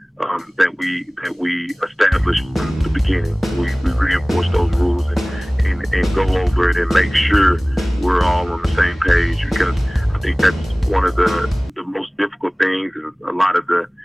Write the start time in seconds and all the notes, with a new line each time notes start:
0.38 closed hi-hat
0.82 closed hi-hat
1.25 closed hi-hat
1.69 closed hi-hat
2.12 G#1, kick, closed hi-hat
2.37 C2, closed hi-hat
2.55 D#2, snare, closed hi-hat
2.80 kick, snare, closed hi-hat
2.99 G#1, kick, closed hi-hat
3.25 closed hi-hat
3.42 C2, snare, closed hi-hat
3.67 snare, closed hi-hat
3.86 A#1, kick, closed hi-hat
4.10 D2, closed hi-hat
4.29 F2, snare, closed hi-hat
4.54 kick, closed hi-hat
4.73 D2, kick, closed hi-hat
4.98 closed hi-hat
5.16 B1, snare, closed hi-hat
5.41 C2, closed hi-hat
5.59 C#2, kick, closed hi-hat
5.84 A#1, closed hi-hat
6.02 G#1, snare, closed hi-hat
6.28 kick, snare, closed hi-hat
6.46 A#1, kick, closed hi-hat
6.72 closed hi-hat
6.90 C#2, snare, closed hi-hat
7.14 D2, snare, closed hi-hat
7.34 D#2, kick, closed hi-hat
7.58 C2, closed hi-hat
7.77 A#1, snare, closed hi-hat
8.02 closed hi-hat
8.21 D#2, kick, snare, crash
8.64 D#2, kick, snare, crash
9.08 G#1, kick, crash
9.33 closed hi-hat
9.52 C2, snare, closed hi-hat
9.77 kick, snare, closed hi-hat
9.95 G#1, kick, closed hi-hat
10.20 C#2, closed hi-hat
10.39 D#2, snare, closed hi-hat
10.64 A1, closed hi-hat
10.82 A#1, kick, closed hi-hat
11.07 closed hi-hat
11.26 C2, snare, closed hi-hat
11.51 kick, closed hi-hat